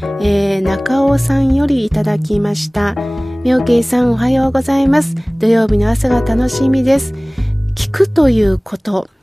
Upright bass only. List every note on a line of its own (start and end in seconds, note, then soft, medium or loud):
0.00 0.14 D#2 medium
0.24 0.56 D#2 medium
0.66 0.98 D#2 medium
1.07 1.40 A#1 medium
1.50 1.82 D#2 medium
1.91 2.24 D#3 medium
2.33 2.66 D#3 medium
2.75 3.08 E2 loud
3.18 3.50 E2 loud
3.59 3.92 E2 medium
4.01 4.34 B1 medium
4.43 4.75 E2 medium
4.85 5.18 E3 medium
5.27 5.59 E3 medium
5.69 6.01 G#1 loud
6.11 6.43 G#1 medium
6.53 6.85 G#1 medium
6.95 7.28 D#2 medium
7.38 7.70 G#1 medium
7.79 8.12 G#2 medium
8.22 8.40 A#1 medium
8.43 8.60 G#1 medium